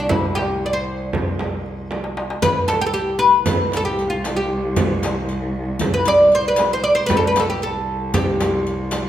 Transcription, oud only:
0.09 0.35 E4 medium
0.35 0.65 G4 medium
0.66 0.73 D5 medium
0.73 1.98 C5 medium
2.42 2.68 B4 medium
2.68 2.81 A4 medium
2.81 2.86 G4 medium
2.86 2.93 A4 medium
2.94 3.18 G4 medium
3.19 3.73 B4 medium
3.77 3.85 A4 medium
3.85 4.12 G4 medium
4.10 4.38 F4 medium
4.37 5.26 G4 medium
5.94 6.07 B4 medium
6.08 6.34 D5 loud
6.35 6.47 C5 medium
6.48 6.73 B4 medium
6.73 6.83 C5 medium
6.84 6.95 D5 medium
6.95 7.06 C5 medium
7.06 7.16 B4 medium
7.17 7.27 A4 medium
7.27 7.39 B4 medium
7.40 7.49 A4 medium
7.50 7.63 G4 medium
7.63 8.14 A4 medium
8.14 9.07 G4 medium

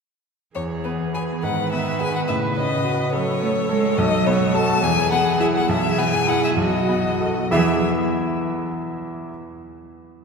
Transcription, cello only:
0.56 1.45 E3 soft
1.43 2.31 D#3 soft
2.29 3.15 C#3 soft
3.14 3.42 F#3 soft
3.42 3.50 A3 soft
3.70 3.99 G#3 medium
3.97 4.85 F#3 medium
4.83 5.69 E3 medium
5.70 6.56 E3 soft
6.58 7.29 F#3 soft
7.52 7.84 E3 soft

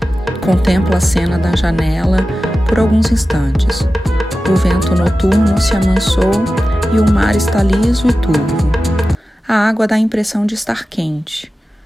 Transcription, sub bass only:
0.02 0.12 G#1 loud
0.67 1.48 D#2 loud
1.53 1.72 D#1 medium
1.79 1.89 G#1 loud
2.04 2.14 G#1 medium
2.68 3.29 D#2 loud
3.30 3.75 B1 medium
3.80 3.99 D#2 loud
4.05 4.16 G#1 loud
4.70 5.52 D#2 loud
5.57 5.76 D#1 loud
5.82 5.92 G#1 loud
6.07 6.17 G#1 medium
6.72 7.54 D#2 loud
8.09 8.19 G#1 loud
8.74 9.15 D#2 loud

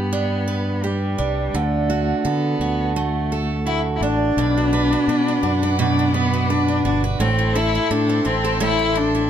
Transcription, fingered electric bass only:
0.00 1.14 G2 medium
1.19 1.48 C2 medium
1.54 2.12 D2 loud
2.25 2.54 D3 medium
2.60 3.98 D2 medium
4.01 4.30 A1 medium
4.37 4.95 B1 loud
5.08 5.37 B2 medium
5.43 6.80 F#2 medium
6.85 7.14 G1 medium
7.20 7.78 A1 loud
7.91 8.19 A2 medium
8.26 9.29 A1 medium

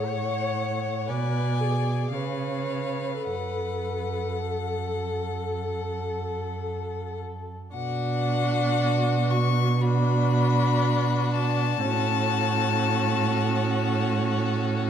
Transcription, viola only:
0.08 1.08 C#5 medium
1.09 1.62 B4 soft
1.60 2.15 G#4 soft
2.13 3.25 C#5 soft
3.25 7.14 A4 soft
7.74 9.76 D4 medium
9.81 11.78 D4 medium
11.82 14.90 C#4 medium

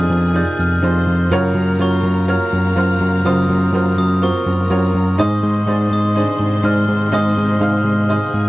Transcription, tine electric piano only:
0.10 0.41 F2 loud
0.59 0.79 F2 medium
0.83 1.03 F2 loud
1.07 1.27 F2 medium
1.31 1.51 F#2 loud
1.55 1.76 F#2 loud
1.80 2.00 F#2 medium
2.04 2.35 F#2 loud
2.53 2.73 F#2 loud
2.77 2.97 F#2 loud
3.01 3.21 F#2 loud
3.25 3.45 F#2 loud
3.49 3.69 F#2 loud
3.73 3.93 F#2 loud
3.97 4.29 F#2 loud
4.46 4.66 F#2 medium
4.70 4.90 F#2 loud
4.95 5.15 F#2 loud
5.19 5.39 G#2 loud
5.43 5.63 G#2 loud
5.67 5.87 G#2 loud
5.91 6.22 G#2 medium
6.40 6.60 G#2 medium
6.64 6.84 G#2 loud
6.88 7.08 G#2 loud
7.13 7.33 G#2 loud
7.37 7.57 G#2 loud
7.61 7.81 G#2 loud
7.85 8.16 G#2 loud
8.34 8.48 G#2 medium

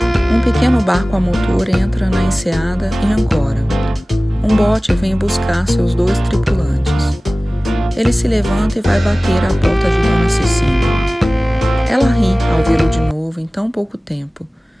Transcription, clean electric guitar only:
0.54 0.73 A#3 medium
0.54 0.74 D4 medium
0.54 0.74 F4 medium
0.54 0.74 A#4 loud
1.33 1.52 A#3 medium
1.33 1.53 D4 medium
1.33 1.53 F4 medium
1.33 1.53 A#4 medium
2.12 2.32 A#3 medium
2.12 2.32 D4 medium
2.12 2.32 F4 medium
2.12 2.32 A#4 medium
2.91 3.11 A3 medium
2.91 3.11 C4 medium
2.91 3.11 F4 medium
2.91 3.12 A4 medium
3.70 3.89 A3 medium
3.70 3.90 C4 medium
3.70 3.90 F4 medium
3.70 3.90 A4 medium
4.49 4.69 A3 medium
4.49 4.69 C4 medium
4.49 4.69 F4 medium
4.49 4.69 A4 medium
5.28 5.47 A3 medium
5.28 5.48 C4 medium
5.28 5.48 F4 medium
5.28 5.48 A4 medium
6.07 6.27 A#3 medium
6.07 6.27 D4 medium
6.07 6.27 F4 medium
6.07 6.28 A#4 medium
6.86 7.06 A#3 medium
6.86 7.06 D4 medium
6.86 7.06 F4 medium
6.86 7.07 A#4 medium
7.65 7.85 A#3 medium
7.65 7.85 D4 medium
7.65 7.85 F4 medium
7.65 7.86 A#4 medium
8.44 8.64 A#3 medium
8.44 8.64 D4 medium
8.44 8.65 F4 medium
8.44 8.65 A#4 medium
9.23 9.43 A3 medium
9.23 9.43 C4 medium
9.23 9.43 F4 loud
9.23 9.44 A4 loud
10.03 10.22 A3 medium
10.03 10.22 C4 medium
10.03 10.22 F4 loud
10.03 10.23 A4 loud
10.82 11.01 A3 medium
10.82 11.01 C4 medium
10.82 11.02 F4 medium
10.82 11.02 A4 medium
11.61 11.80 A3 medium
11.61 11.80 C4 medium
11.61 11.81 F4 medium
11.61 11.81 A4 loud
12.40 12.59 A#3 medium
12.40 12.59 D4 medium
12.40 12.60 F4 loud
12.40 12.60 A#4 loud

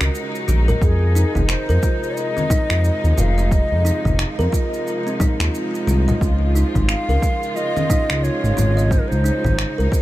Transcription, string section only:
0.00 0.78 C#3 medium
0.00 0.77 F#3 medium
0.00 10.02 G#3 medium
0.00 6.17 D#4 medium
0.82 6.17 C3 medium
0.82 10.02 F3 medium
6.21 10.02 C#3 medium
6.21 8.88 F4 medium
8.91 10.02 D#4 medium

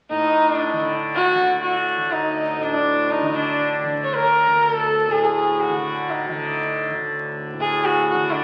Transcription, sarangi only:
0.10 0.51 D#4 medium
0.51 0.82 D4 medium
1.15 1.60 F#4 loud
1.63 2.13 F#4 medium
2.12 2.64 D#4 medium
2.63 3.13 D4 medium
3.11 3.38 D#4 medium
3.36 3.86 D4 medium
4.04 4.16 C#5 medium
4.14 4.63 A#4 medium
4.63 4.74 A#4 medium
4.74 5.14 A4 medium
5.12 5.53 G#4 medium
5.53 5.62 G#4 medium
5.60 6.12 F#4 medium
6.10 6.85 D#4 medium
7.61 7.87 G#4 medium
7.86 8.09 F#4 medium
8.10 8.35 F#4 medium
8.33 8.43 D4 medium

